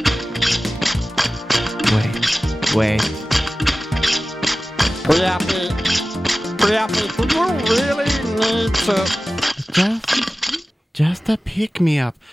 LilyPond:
<<
  \new Staff \with { instrumentName = "Synth keys" } { \time 4/4 \key f \mixolydian \tempo 4 = 101 << { r1 | r1 | r1 | r2 r8 c'''8 a''16 f''16 d''8 | } \\ { <bes d' f' bes'>4. r4 <bes d' f' bes'>4 r8 | <bes ees' g' bes'>4. r4 <bes ees' g' bes'>4 r8 | <a c' f' a'>8 <a c' f' a'>8 r8 <a c' f' a'>4. r4 | <a c' f' a'>8 <a c' f' a'>8 r8 <a c' f' a'>4. r4 | } >> }
  \new Staff \with { instrumentName = "Synth pluck" } { \time 4/4 \key f \mixolydian r1 | r1 | d'8 c'16 ees'8 f'16 ees'8 f'16 ees'8 d'16 c'8 f'16 d'16 | d'8 c'16 ees'8 f'16 ees'8 f'16 ees'8 d'16 c'8 f'16 d'16 | }
  \new Staff \with { instrumentName = "Analog synth pad" } { \time 4/4 \key f \mixolydian << { d'1 | <ees bes'>1 | f'1 | g'1 | } \\ { <f bes>1 | <ees' g'>1 | <a c'>1~ | <a c'>1 | } >> }
  \new Staff \with { instrumentName = "FM bass" } { \clef bass \time 4/4 \key f \mixolydian bes,,16 r16 bes,,16 bes,,16 bes,,16 r16 bes,,16 r16 bes,,16 r16 bes,,16 r16 bes,,16 r16 bes,16 r16 | ees,16 r16 ees,16 ees,16 ees,16 r16 ees,16 r16 ees,16 r16 ees,16 r4 r16 | f,16 r16 f,16 f,16 f,16 r16 f,16 f,16 r16 f,16 r16 f16 f,16 r16 f,16 r16 | f,16 r16 f,16 f,16 f,16 r16 f,16 f,16 r16 f,16 r16 f16 f,16 r16 f,16 r16 | }
  \new DrumStaff \with { instrumentName = "Drums" } \drummode { \time 4/4 <hh bd>8 hh16 hh16 <hh sn>8 <hh bd>16 hh16 hh8 hh16 hh16 <hh sn>8 hh16 hh16 | <hh bd>8 hh16 hh16 <hh sn>8 <hh bd>16 hh16 <hh bd>8 <hh bd>16 hh16 r4 | <cymc hh bd>16 hh16 hh16 hh16 <hh sn>16 hh16 <hh bd>16 hh16 hh16 hh16 hh16 hh16 <hh sn>16 hh16 hho16 hh16 | <hh bd>16 hh16 hh16 hh16 <hh sn>16 hh16 <hh bd>16 hh16 hh16 hh16 <hh bd>16 hh16 <hh sn>16 hh16 hho16 hh16 | }
>>